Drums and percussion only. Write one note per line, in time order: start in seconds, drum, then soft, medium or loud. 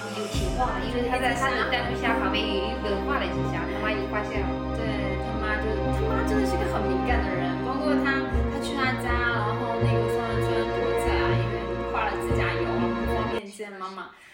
0.34 taiko soft
1.85 taiko soft
4.36 taiko medium
5.10 taiko medium
5.85 taiko medium
6.34 taiko medium
7.09 taiko medium
8.34 taiko medium
9.09 taiko medium
9.83 taiko medium
10.32 taiko medium
11.07 taiko medium
12.30 taiko medium
13.04 taiko medium